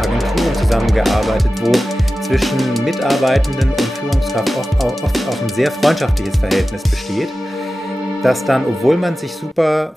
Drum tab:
CC |----------------|----------------|----------------|----------------|
HH |x-xxx-x-xxx-x-x-|x-xxx-x-xxx-x-x-|x-xxx-x-xxx-x-x-|x-xxx-x-xxx-x-x-|
SD |----o-------o-o-|----o-------o-o-|----o-------o---|----o-------o-o-|
BD |-------o--o--o--|o------o---o----|-------o--o-----|o------o---o----|

CC |----------------|x---------------|----------------|
HH |x-xxx-x-xxx-xxx-|----------------|----------------|
SD |----o-------o---|----------------|----------------|
BD |-------o--o--o--|o---------------|----------------|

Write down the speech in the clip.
Agenturen zusammengearbeitet, wo zwischen Mitarbeitenden und Führungskraft auch, auch, oft auch ein sehr freundschaftliches Verhältnis besteht, dass dann, obwohl man sich super